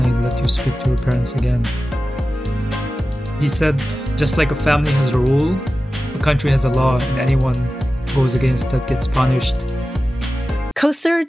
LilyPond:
<<
  \new Staff \with { instrumentName = "Grand piano" } { \time 4/4 \key bes \dorian \tempo 4 = 112 <bes des' f' bes'>4 <bes des' f' des''>4. r4 <bes ees' aes' c''>8~ | <bes ees' aes' c''>8 r8 <bes ees' aes' c''>4. r4. | <bes ees' aes' c''>4 <bes ees' aes' c''>4. r4. | <bes des' f' des''>4 <bes des' f' des''>4. r4. |
<bes des' f' des''>4 <bes des' f' des''>4. r4 <bes ees' aes' c''>8 | }
  \new Staff \with { instrumentName = "Analog synth pad" } { \time 4/4 \key bes \dorian << { <f des'>2.~ <f des'>8 c'8~ | c'1~ | c'1 | <f des'>1~ |
<f des'>2.~ <f des'>8 <aes c'>8 | } \\ { aes2.~ aes8 bes8~ | bes1~ | bes1~ | bes1~ |
bes1 | } >> }
  \new Staff \with { instrumentName = "Fingered electric bass" } { \clef bass \time 4/4 \key bes \dorian bes,,8 bes,,4 bes,,4 bes,,4 aes,,8~ | aes,,8 aes,,4 aes,,4 aes,,4 aes,,8~ | aes,,8 aes,,4 aes,,4 aes,,4 aes,,8~ | aes,,8 bes,,4 bes,,4 bes,,4 bes,,8~ |
bes,,8 bes,,4 bes,,4 bes,,4 aes,,8 | }
  \new DrumStaff \with { instrumentName = "Drums" } \drummode { \time 4/4 <hh bd>8 hh16 bd16 <hc hh sn>8 <hh bd>16 hh16 hh8 <hh bd>8 <hc hh sn>8 <hh bd>8 | <hh bd>8 hh8 <hc hh sn>8 <hh bd>16 hh16 hh8 <hh bd>8 <hc hh sn>8 hh8 | <hh bd>8 hh16 bd16 <hc hh sn>8 <hh bd>16 hh16 hh8 <hh bd>8 <hc hh sn>8 <hho bd>8 | <hh bd>8 hh8 <hc hh sn>8 <hh bd>16 hh16 hh8 <hh bd>8 <hc hh sn>8 hh8 |
<hh bd>8 hh16 bd16 <hc hh sn>8 <hh bd>16 hh16 hh8 <hh bd>8 <hc hh sn>8 <hh bd>8 | }
>>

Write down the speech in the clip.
I let you speak to your parents again? He said, just like a family has a rule, a country has a law, and anyone goes against that gets punished. Kosar